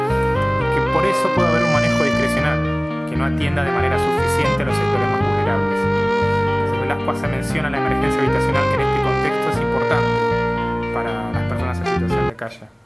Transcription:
0.00 1.38 C3 medium
0.00 0.36 G3 medium
0.00 0.85 C4 medium
0.00 0.61 G4 medium
0.00 0.11 G#4 medium
0.09 0.32 C2 loud
0.09 1.11 D#4 medium
0.09 0.37 A#4 medium
0.35 0.57 G1 loud
0.35 1.43 G3 medium
0.35 0.63 C5 medium
0.60 1.04 C2 medium
0.60 1.43 G4 medium
0.60 0.89 A#4 loud
0.86 1.42 C4 medium
0.86 1.38 C5 loud
1.12 1.43 D#4 medium
1.37 1.59 A#1 loud
1.37 2.44 A#2 medium
1.37 3.12 D5 loud
1.62 2.12 D4 medium
1.75 1.97 A#1 medium
1.89 2.45 A#3 medium
2.13 2.35 A#1 medium
2.13 2.44 D4 medium
2.39 2.82 D#2 loud
2.39 3.41 D#3 medium
2.65 3.47 A#4 medium
2.90 3.47 A#3 medium
3.15 3.37 D#2 medium
3.15 3.46 D#4 medium
3.41 3.63 F1 medium
3.41 5.25 F3 medium
3.66 4.16 F4 medium
3.66 3.94 G4 medium
3.79 4.01 F1 loud
3.93 4.94 C4 medium
3.93 4.20 G#4 medium
4.17 4.40 F1 loud
4.17 5.25 F4 medium
4.17 4.44 A#4 loud
4.43 4.65 C2 loud
4.43 5.25 G#3 medium
4.43 4.56 C5 loud
4.69 5.13 G#1 medium
4.69 6.73 G4 medium
4.69 4.97 G#4 medium
4.95 5.25 C4 medium
4.95 5.22 G4 loud
5.20 5.64 G1 medium
5.20 5.45 G2 medium
5.20 5.47 G#4 medium
5.45 7.50 G2 medium
5.45 7.24 A#4 loud
5.71 6.21 D4 medium
5.84 6.06 G1 medium
5.96 6.98 A#3 medium
6.22 7.20 G1 medium
6.22 7.24 D4 medium
6.48 8.52 G3 medium
6.74 8.78 G4 medium
6.99 7.55 A#3 medium
7.25 7.46 A#1 medium
7.25 7.55 D4 medium
7.50 7.72 C2 medium
7.50 9.54 C3 medium
7.76 8.26 D#4 medium
7.76 8.03 G4 medium
7.88 8.10 C2 loud
8.01 9.03 C4 medium
8.01 8.30 G#4 loud
8.27 8.48 C2 loud
8.27 9.28 D#4 medium
8.27 8.53 A#4 loud
8.52 8.74 G1 loud
8.52 9.60 G3 medium
8.52 8.79 C5 loud
8.78 9.21 C2 medium
8.78 9.60 G4 medium
8.78 9.05 G#4 loud
9.03 9.60 C4 medium
9.03 9.31 G4 loud
9.29 9.60 D#4 medium
9.29 9.55 G#4 medium
9.54 9.76 A#1 loud
9.54 11.59 A#2 medium
9.54 11.30 A#4 loud
9.80 10.30 D4 medium
9.93 10.14 A#1 medium
10.06 11.06 A#3 medium
10.31 11.29 A#1 medium
10.31 11.33 D4 medium
10.58 11.58 F3 medium
10.83 11.64 A#4 medium
11.08 11.64 A#3 medium
11.33 11.55 G1 medium
11.33 11.64 D4 medium
11.59 11.81 F2 loud
11.59 12.30 F3 medium
11.84 12.30 F4 medium
11.84 11.97 G4 medium
11.96 12.08 F2 loud
12.10 12.30 C2 medium
12.10 12.30 C4 medium
12.10 12.30 G#4 medium

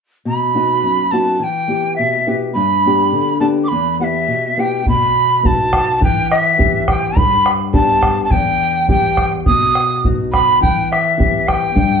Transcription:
0.25 0.82 B2 medium
0.25 1.12 B5 medium
0.55 1.01 B3 soft
0.55 1.01 D#4 soft
0.55 1.01 F#4 soft
0.83 1.39 F#2 soft
1.11 1.36 B3 soft
1.11 1.36 D#4 soft
1.11 1.36 F#4 soft
1.11 1.35 A5 medium
1.35 1.39 A5 medium
1.39 1.96 E3 medium
1.39 1.95 G5 medium
1.39 1.44 A5 medium
1.68 2.15 B3 soft
1.68 2.16 E4 soft
1.68 2.16 G4 soft
1.95 2.55 B2 medium
1.95 2.37 E5 medium
2.27 2.51 B3 soft
2.27 2.50 E4 soft
2.27 2.51 G4 soft
2.54 3.12 G2 medium
2.54 3.38 B5 medium
2.85 3.32 B3 soft
2.85 3.32 D4 soft
2.85 3.33 G4 soft
3.13 3.69 D3 medium
3.40 3.65 B3 soft
3.40 3.65 D4 soft
3.40 3.65 G4 soft
3.40 3.46 A5 medium
3.64 3.70 D6 medium
3.68 4.27 E2 medium
3.68 3.99 B5 medium
4.00 4.46 B3 soft
4.00 4.46 E4 soft
4.00 4.47 G4 soft
4.00 4.61 E5 medium
4.00 4.04 F#5 medium
4.28 4.84 B2 medium
4.57 4.81 B3 soft
4.57 4.81 E4 soft
4.57 4.81 G4 soft
4.57 4.88 G5 medium
4.86 5.99 B2 medium
4.86 5.47 B5 medium
4.86 bombo low medium
5.43 6.00 B3 soft
5.43 6.00 D#4 soft
5.43 6.00 F#4 soft
5.43 6.03 A5 medium
5.43 bombo low medium
5.73 bombo rim soft
5.73 bombo low soft
6.01 7.13 E3 medium
6.01 6.29 G5 medium
6.01 bombo low medium
6.31 6.90 E5 medium
6.31 bombo rim soft
6.58 7.14 B3 soft
6.58 7.14 E4 soft
6.58 7.15 G4 soft
6.58 bombo low medium
6.88 7.19 G5 medium
6.88 bombo rim medium
6.88 bombo low medium
7.16 8.28 G2 medium
7.16 7.48 B5 medium
7.16 bombo low medium
7.46 bombo rim soft
7.73 8.30 B3 soft
7.73 8.29 D4 soft
7.73 8.30 G4 soft
7.73 8.21 A5 medium
7.73 bombo low medium
8.03 bombo rim medium
8.03 bombo low soft
8.24 8.32 A5 medium
8.31 9.43 E2 medium
8.31 8.89 G5 medium
8.31 bombo low medium
8.89 9.45 B3 soft
8.89 9.45 E4 soft
8.89 9.45 G4 soft
8.89 9.29 G5 medium
8.89 bombo low medium
9.17 bombo rim soft
9.17 bombo low soft
9.46 10.59 B2 medium
9.46 10.01 D#6 medium
9.46 bombo low medium
9.75 bombo rim soft
10.04 10.60 B3 soft
10.04 10.60 D#4 soft
10.04 10.60 F#4 soft
10.04 bombo low medium
10.32 10.59 B5 medium
10.32 bombo rim soft
10.32 bombo low soft
10.61 11.72 E3 medium
10.61 10.88 G5 medium
10.61 bombo low medium
10.91 11.49 E5 medium
10.91 bombo rim soft
11.18 11.74 B3 soft
11.18 11.74 E4 soft
11.18 11.74 G4 soft
11.18 bombo low medium
11.47 12.00 G5 medium
11.47 bombo rim soft
11.47 bombo low soft
11.75 12.00 G2 medium
11.75 bombo low medium

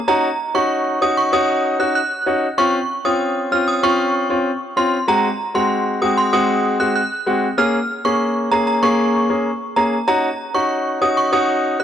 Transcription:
0.08 0.27 C#4 medium
0.08 0.27 D#4 medium
0.08 0.28 F#4 loud
0.08 0.20 A#5 loud
0.54 0.98 C#4 medium
0.54 0.98 D#4 medium
0.54 0.98 F#4 medium
0.54 0.67 C#6 medium
1.01 1.30 C#4 medium
1.01 1.30 D#4 medium
1.01 1.31 F#4 medium
1.01 1.14 D#6 medium
1.17 1.30 C#6 medium
1.33 1.76 C#4 loud
1.33 1.76 D#4 medium
1.33 1.76 F#4 loud
1.33 1.45 D#6 medium
1.79 1.99 C#4 medium
1.79 1.99 D#4 medium
1.79 1.99 F#4 medium
1.79 1.92 F#6 medium
1.95 2.40 F#6 medium
2.26 2.46 C#4 medium
2.26 2.46 D#4 medium
2.26 2.46 F#4 medium
2.58 2.77 C4 medium
2.58 2.77 C#4 medium
2.58 2.77 F4 loud
2.58 2.70 C#6 medium
3.05 3.48 C4 medium
3.05 3.48 C#4 medium
3.05 3.48 F4 medium
3.05 3.17 D#6 medium
3.51 3.80 C4 medium
3.51 3.80 C#4 medium
3.51 3.81 F4 medium
3.51 3.64 F6 medium
3.68 3.80 D#6 medium
3.83 4.26 C4 loud
3.83 4.26 C#4 medium
3.83 4.26 F4 loud
3.83 4.27 C#6 loud
4.30 4.49 C4 medium
4.30 4.49 C#4 medium
4.30 4.49 F4 medium
4.76 4.96 C4 medium
4.76 4.96 C#4 medium
4.76 4.96 F4 medium
4.76 4.89 C6 medium
5.08 5.27 G#3 medium
5.08 5.27 C4 medium
5.08 5.27 F#4 loud
5.08 5.20 A#5 loud
5.54 5.98 G#3 medium
5.54 5.98 C4 medium
5.54 5.98 F#4 medium
5.54 5.67 C6 medium
6.01 6.30 G#3 medium
6.01 6.30 C4 medium
6.01 6.31 F#4 medium
6.01 6.14 D#6 medium
6.17 6.30 C6 medium
6.33 6.76 G#3 medium
6.33 6.76 C4 medium
6.33 6.76 F#4 loud
6.33 6.45 D#6 medium
6.80 6.99 G#3 medium
6.80 6.99 C4 medium
6.80 6.99 F#4 medium
6.80 6.92 F#6 medium
6.95 7.40 F#6 medium
7.26 7.46 G#3 medium
7.26 7.46 C4 medium
7.26 7.46 F#4 medium
7.58 7.77 A#3 medium
7.58 7.77 C#4 medium
7.58 7.77 G#4 loud
7.58 7.70 F6 medium
8.05 8.48 A#3 medium
8.05 8.48 C#4 medium
8.05 8.48 G#4 medium
8.05 8.17 C#6 medium
8.51 8.80 A#3 medium
8.51 8.81 C#4 medium
8.51 8.81 G#4 medium
8.51 8.64 A#5 medium
8.67 8.80 A#5 medium
8.83 9.26 A#3 loud
8.83 9.26 C#4 medium
8.83 9.26 G#4 loud
8.83 9.27 C#6 loud
9.30 9.49 A#3 medium
9.30 9.49 C#4 medium
9.30 9.49 G#4 medium
9.76 9.96 A#3 medium
9.76 9.96 C#4 medium
9.76 9.96 G#4 medium
9.76 9.89 A#5 medium
10.08 10.27 C#4 medium
10.08 10.27 D#4 medium
10.08 10.27 F#4 loud
10.08 10.20 A#5 loud
10.54 10.98 C#4 medium
10.54 10.98 D#4 medium
10.54 10.98 F#4 medium
10.54 10.67 C#6 medium
11.01 11.30 C#4 medium
11.01 11.30 D#4 medium
11.01 11.31 F#4 medium
11.01 11.14 D#6 medium
11.17 11.30 C#6 medium
11.33 11.76 C#4 loud
11.33 11.76 D#4 medium
11.33 11.76 F#4 loud
11.33 11.45 D#6 medium
11.80 11.84 C#4 medium
11.80 11.84 D#4 medium
11.80 11.84 F#4 medium
11.80 11.84 F#6 medium

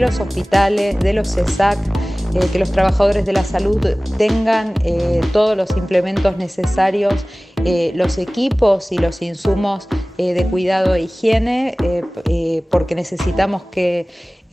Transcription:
0.00 0.42 C2 medium
0.07 0.21 A3 medium
0.07 0.21 C4 medium
0.07 0.21 E4 medium
0.07 kick loud
0.07 closed hi-hat medium
0.31 open hi-hat loud
0.44 closed hi-hat medium
0.54 kick loud
0.54 snare loud
0.54 closed hi-hat soft
0.78 snare medium
0.78 open hi-hat medium
0.91 1.13 A1 medium
0.91 closed hi-hat medium
1.01 kick loud
1.01 closed hi-hat medium
1.15 1.60 A1 loud
1.24 open hi-hat loud
1.38 closed hi-hat medium
1.48 kick loud
1.48 snare loud
1.48 closed hi-hat medium
1.62 1.83 A1 medium
1.71 open hi-hat medium
1.85 1.93 A1 medium
1.85 closed hi-hat medium
1.95 2.06 A1 medium
1.95 2.09 A3 medium
1.95 2.09 C4 medium
1.95 2.09 E4 medium
1.95 kick loud
1.95 closed hi-hat medium
2.09 2.40 A1 loud
2.18 open hi-hat loud
2.32 closed hi-hat medium
2.42 2.77 A1 medium
2.42 kick loud
2.42 snare loud
2.42 closed hi-hat soft
2.65 open hi-hat loud
2.79 3.24 A1 medium
2.79 closed hi-hat medium
2.89 kick loud
2.89 closed hi-hat medium
3.12 open hi-hat loud
3.26 closed hi-hat medium
3.36 kick loud
3.36 snare loud
3.36 closed hi-hat medium
3.49 3.71 A1 medium
3.59 open hi-hat loud
3.73 4.17 C2 medium
3.73 closed hi-hat soft
3.82 kick loud
3.82 closed hi-hat medium
4.06 open hi-hat loud
4.20 closed hi-hat medium
4.29 kick loud
4.29 snare loud
4.29 closed hi-hat soft
4.53 snare medium
4.53 open hi-hat medium
4.66 closed hi-hat soft
4.76 kick loud
4.76 closed hi-hat medium
4.90 5.21 C2 loud
5.00 open hi-hat loud
5.14 closed hi-hat medium
5.23 kick loud
5.23 snare loud
5.23 closed hi-hat medium
5.46 open hi-hat medium
5.60 closed hi-hat soft
5.70 5.84 A3 medium
5.70 5.84 C4 medium
5.70 5.84 E4 medium
5.70 kick loud
5.70 closed hi-hat medium
5.93 open hi-hat loud
6.07 closed hi-hat medium
6.17 kick loud
6.17 snare loud
6.40 open hi-hat medium
6.54 closed hi-hat medium
6.64 6.77 A3 medium
6.64 6.77 C4 medium
6.64 6.77 F#4 medium
6.64 kick loud
6.64 closed hi-hat medium
6.87 open hi-hat loud
7.01 closed hi-hat soft
7.11 kick loud
7.11 snare loud
7.11 closed hi-hat medium
7.34 open hi-hat medium
7.48 closed hi-hat medium
7.57 7.71 A3 medium
7.57 7.71 C4 medium
7.57 7.71 E4 medium
7.57 kick loud
7.57 closed hi-hat medium
7.81 open hi-hat loud
7.95 closed hi-hat medium
8.04 kick loud
8.04 snare loud
8.04 closed hi-hat soft
8.28 snare medium
8.28 open hi-hat medium
8.41 closed hi-hat medium
8.51 kick loud
8.75 open hi-hat loud
8.88 closed hi-hat medium
8.98 kick loud
8.98 snare loud
9.21 open hi-hat medium
9.35 closed hi-hat medium
9.45 9.59 A3 medium
9.45 9.59 C4 medium
9.45 9.59 E4 medium
9.45 kick loud
9.68 open hi-hat loud
9.82 closed hi-hat medium
9.92 kick loud
9.92 snare loud
10.15 open hi-hat medium
10.29 closed hi-hat medium
10.39 10.52 A3 medium
10.39 10.52 C4 medium
10.39 10.52 F#4 medium
10.39 kick loud
10.62 open hi-hat loud
10.76 closed hi-hat medium
10.86 kick loud
10.86 snare loud
11.09 open hi-hat medium
11.23 closed hi-hat medium
11.32 kick loud
11.56 open hi-hat loud
11.70 closed hi-hat medium
11.79 kick loud
11.79 snare loud
12.03 snare medium
12.03 open hi-hat medium
12.17 closed hi-hat medium
12.26 kick loud
12.50 open hi-hat loud
12.63 closed hi-hat medium
12.73 kick loud
12.73 snare loud
12.96 open hi-hat medium
13.10 closed hi-hat medium
13.20 13.42 A1 medium
13.20 13.38 A3 medium
13.20 13.38 C4 medium
13.20 13.38 E4 medium
13.20 kick loud
13.20 clap medium
13.20 floor tom loud

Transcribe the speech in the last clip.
los hospitales, de los CESAC, eh, que los trabajadores de la salud tengan eh, todos los implementos necesarios, eh, los equipos y los insumos de cuidado e higiene, porque necesitamos que